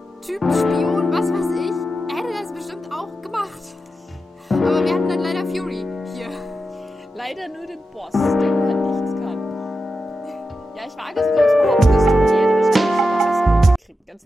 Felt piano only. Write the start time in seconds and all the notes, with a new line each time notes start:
Already playing: G3 A#3 D4 F4 A4
0.42 F3 C4
0.48 D4 E4
0.53 A4
4.51 F#3 C#4
4.56 D#4 F4
4.62 A#4
8.14 G3 C4
8.20 D4 D#4
8.25 A#4
11.17 A#4 D#5
11.37 A4 D5
11.63 G4 C5
11.78 G3 A#3
11.84 D4 F4
11.89 G4